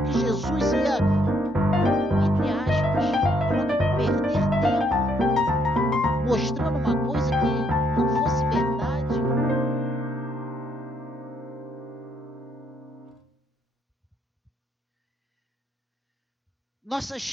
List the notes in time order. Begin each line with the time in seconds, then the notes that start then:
0.14 C3 A3 A#3 G4
0.43 C2
0.61 D4 G4 A#4 D5
0.71 A#3 C4 D4 D#4 A#4 C5 D#5
0.99 G1 G2
1.27 A#3 C4 D4 D#4
1.55 G1 G2
1.73 F4 F5
1.82 A#3 C4 D4 D#4 G4 D5 G5
1.86 D#5
2.10 G1 G2
2.39 A#3 C4 D4 D#4
2.66 G1 D#5
2.84 E5
2.94 A#3 C4 D4 D#4 F5
3.13 G5
3.22 G1 F5
3.41 E5
3.50 A#3 C4 D4 D#4 D#5
3.69 D5
3.79 G1 D#5
3.92 F#4
3.96 G4
4.06 A#3 C4 D4 D#4 A#4
4.24 D5
4.34 G1 G2 D#5
4.52 E5
4.62 A#3 C4 D4 D#4 F5
4.81 G5
4.91 C2 A5
5.08 D5
5.19 C3 A3 A#3 G4 G5
5.36 A#5
5.47 D2 A5
5.65 A#5
5.75 C3 A3 A#3 G4 B5
5.92 C6
6.04 D2 A#5
6.31 C3 A3 A#3 G4
6.59 D2
6.86 C3 A3 A#3 G4
7.14 D2
7.32 G5
7.41 C3 A3 A#3 G4
7.69 D2 A5
7.97 C3 A3 A#3 G4
8.16 A5
8.25 D2
8.53 C3 A3 A#3 G4 A#5
8.82 D2
9.09 C3 A3 A#3 G4
9.25 C3
9.31 A#3
9.37 D4
9.43 D#4
9.49 C5